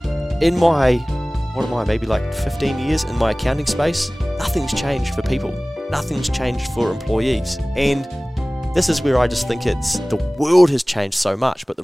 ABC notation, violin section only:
X:1
M:4/4
L:1/8
Q:1/4=115
K:Gmix
V:1 name="Violin section"
[ff']4 [ee']4 | [dd']8- | [dd']8 | [cc']4 [Aa]4 |
[cc']3 [Bb]4- [Bb] |]